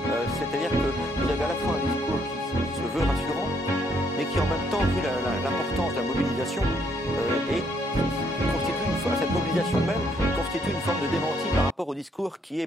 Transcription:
0.00 0.11 E2 medium
0.00 2.82 C#3 medium
0.00 2.82 G#3 medium
0.00 2.96 C#4 medium
0.00 3.00 G#4 medium
0.00 3.01 G#4 medium
0.00 2.96 C#5 soft
0.00 2.96 C#5 medium
0.00 2.96 G#5 medium
0.00 3.00 G#5 medium
0.04 0.25 C#4 medium
0.26 0.34 E1 soft
0.26 0.36 E1 soft
0.26 0.35 E2 soft
0.26 0.34 E3 soft
0.71 0.81 E1 medium
0.71 0.80 E1 medium
0.71 0.79 E2 medium
0.71 0.93 C#4 medium
0.71 taiko medium
0.95 1.03 E2 soft
0.95 1.04 E3 soft
1.17 1.25 E1 medium
1.17 1.26 E1 medium
1.17 1.25 E2 medium
1.17 1.39 C#4 medium
1.17 taiko medium
1.39 1.47 E2 soft
1.39 1.49 E3 soft
1.61 1.70 E1 medium
1.61 1.71 E1 soft
1.61 1.69 E2 soft
1.61 1.72 G#3 soft
1.61 taiko low soft
1.84 1.92 E2 medium
1.84 2.08 C#4 soft
2.07 2.17 E1 medium
2.07 2.16 E1 soft
2.07 2.15 E2 soft
2.07 2.17 E3 medium
2.07 taiko low medium
2.52 2.61 E1 medium
2.52 2.63 E1 medium
2.52 2.60 E2 medium
2.52 2.76 C#4 medium
2.76 2.84 E2 soft
2.76 2.86 E3 soft
2.98 3.08 F#1 medium
2.98 3.07 F#1 medium
2.98 3.07 F#2 medium
2.98 6.56 C#3 medium
2.98 6.56 A#3 medium
2.98 6.56 C#4 medium
2.98 3.20 C#4 medium
2.98 6.44 C#4 medium
2.98 6.44 F#4 medium
2.98 6.60 A#4 medium
2.98 6.56 C#5 medium
2.98 6.57 C#5 soft
2.98 6.60 F#5 medium
2.98 7.47 A#5 medium
2.98 taiko medium
3.44 3.53 F#1 soft
3.44 3.52 F#2 soft
3.44 3.53 A#3 soft
3.67 3.75 F#2 medium
3.67 3.88 C#4 medium
3.89 3.98 F#1 soft
3.89 3.99 F#2 soft
3.89 3.98 F#3 soft
4.34 4.44 F#1 medium
4.34 4.43 F#1 medium
4.34 4.44 F#2 medium
4.34 4.56 C#4 medium
4.34 taiko medium
4.58 4.66 F#2 soft
4.58 4.66 F#3 soft
4.80 4.89 F#1 medium
4.80 4.88 F#1 medium
4.80 4.89 F#2 medium
4.80 5.01 C#4 medium
4.80 taiko medium
5.04 5.12 F#2 soft
5.04 5.12 F#3 soft
5.24 5.34 F#1 soft
5.24 5.34 F#1 medium
5.24 5.35 F#2 soft
5.24 5.34 A#3 medium
5.24 taiko low soft
5.49 5.58 F#2 medium
5.49 5.70 C#4 medium
5.70 5.79 F#1 medium
5.70 5.79 F#1 soft
5.70 5.81 F#2 soft
5.70 5.79 F#3 medium
5.70 taiko low medium
6.15 6.23 F#1 medium
6.15 6.24 F#1 medium
6.15 6.25 F#2 medium
6.15 6.37 C#4 medium
6.38 6.48 F#2 soft
6.38 6.46 F#3 soft
6.60 6.69 E1 medium
6.60 6.68 E1 medium
6.60 6.71 E2 medium
6.60 10.03 C#3 medium
6.60 10.03 G#3 medium
6.60 10.15 C#4 medium
6.60 6.82 C#4 medium
6.60 10.19 G#4 medium
6.60 10.15 G#4 medium
6.60 10.15 C#5 medium
6.60 10.16 C#5 medium
6.60 10.19 G#5 medium
6.60 taiko medium
7.05 7.14 E1 soft
7.05 7.13 E1 soft
7.05 7.15 E2 soft
7.05 7.14 G#3 soft
7.28 7.37 E2 medium
7.28 7.49 C#4 medium
7.49 7.59 E1 medium
7.49 7.58 E1 soft
7.49 7.59 E2 medium
7.49 7.58 E3 soft
7.49 10.19 G#5 medium
7.94 8.02 E1 medium
7.94 8.04 E1 medium
7.94 8.05 E2 medium
7.94 8.16 C#4 medium
7.94 taiko medium
8.18 8.27 E2 soft
8.18 8.26 E3 soft
8.39 8.47 E1 medium
8.39 8.49 E1 medium
8.39 8.49 E2 medium
8.39 8.61 C#4 medium
8.39 taiko medium
8.63 8.71 E2 soft
8.63 8.71 E3 medium
8.85 8.94 E1 medium
8.85 8.93 E1 medium
8.85 8.94 E2 medium
8.85 8.94 G#3 soft
8.85 taiko low medium
9.07 9.15 E2 medium
9.07 9.28 C#4 medium
9.29 9.37 E1 medium
9.29 9.38 E1 medium
9.29 9.37 E2 soft
9.29 9.40 E3 medium
9.29 taiko high medium
9.53 taiko high medium
9.73 9.81 E1 medium
9.73 9.83 E1 medium
9.73 9.82 E2 medium
9.73 9.96 C#4 medium
9.73 taiko high medium
9.97 10.05 E2 medium
9.97 10.05 E3 medium
9.97 taiko low medium
10.17 10.26 F#1 medium
10.17 10.27 F#1 medium
10.17 10.26 F#2 medium
10.17 11.70 C#3 medium
10.17 11.70 A#3 medium
10.17 11.70 C#4 medium
10.17 10.41 C#4 medium
10.17 11.70 F#4 medium
10.17 11.70 A#4 medium
10.17 11.70 C#5 medium
10.17 11.70 F#5 medium
10.17 11.70 A#5 medium
10.17 taiko medium
10.63 10.71 F#1 soft
10.63 10.72 F#1 medium
10.63 10.71 F#2 soft
10.63 10.73 A#3 soft
10.85 10.93 F#2 medium
10.85 11.07 C#4 medium
11.08 11.17 F#1 medium
11.08 11.16 F#1 soft
11.08 11.16 F#2 medium
11.08 11.16 F#3 soft
11.53 11.61 F#1 medium
11.53 11.63 F#1 medium
11.53 11.61 F#2 medium
11.53 11.70 C#4 medium
11.53 taiko medium

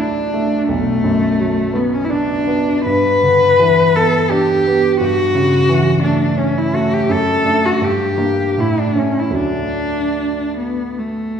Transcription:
0.00 0.65 D2 soft
0.00 0.71 A2 soft
0.00 0.71 F#3 soft
0.00 0.20 A3 soft
0.00 0.55 D4 soft
0.00 0.68 D4 medium
0.34 0.69 A3 soft
0.69 2.82 B1 soft
0.69 1.77 A3 medium
1.04 1.60 F#2 soft
1.40 1.95 F#3 soft
1.73 2.31 B3 soft
1.73 1.95 B3 medium
1.94 2.06 C#4 medium
2.05 2.11 E4 soft
2.10 2.71 D4 medium
2.10 2.85 D4 medium
2.47 2.86 B3 soft
2.85 4.96 G2 soft
2.85 3.98 B4 medium
3.23 3.81 D3 soft
3.59 4.16 E3 soft
3.96 4.52 B3 soft
3.96 4.31 A4 medium
4.30 4.87 D4 medium
4.30 5.00 G4 medium
4.67 5.01 B3 soft
5.01 7.05 G2 soft
5.01 6.01 F#4 medium
5.35 5.89 C#3 soft
5.69 6.23 E3 soft
6.03 6.58 A3 soft
6.03 6.40 D4 medium
6.37 6.94 C#4 soft
6.37 6.60 C#4 medium
6.58 6.77 E4 medium
6.74 7.09 A3 soft
6.74 6.96 F#4 medium
6.94 7.13 G4 medium
7.09 7.79 F#2 soft
7.09 7.67 A4 medium
7.45 7.78 A3 soft
7.45 7.78 D4 soft
7.66 7.86 F#4 medium
7.81 8.54 G2 soft
7.81 8.62 G4 medium
8.18 8.52 A#3 soft
8.18 8.52 D4 soft
8.58 9.33 A2 soft
8.58 8.81 E4 medium
8.80 9.00 D4 medium
8.95 9.31 A3 soft
8.95 9.31 C#4 soft
8.95 9.21 C#4 medium
9.19 9.37 E4 medium
9.30 11.39 D2 soft
9.30 11.39 F#3 soft
9.30 11.39 A3 soft
9.34 11.39 D4 soft
9.34 10.57 D4 medium
10.58 11.00 B3 medium
10.98 11.39 A3 medium

